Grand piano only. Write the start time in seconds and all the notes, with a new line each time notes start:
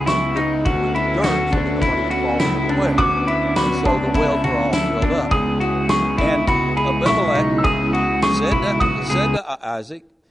Already playing: C#2
0.66 D2
1.53 D2
1.82 D2
2.41 C#2
2.69 C#2
2.98 D2
3.86 C#2
4.44 D2
5.31 C#2
6.19 C#2
6.48 C#2
7.06 B1
7.35 B1
7.64 C#2
8.52 B1
9.10 C#2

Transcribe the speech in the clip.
with, with dirt so that nobody would fall into the well. And so the wells were all filled up. And Abimelech said to, said to Isaac,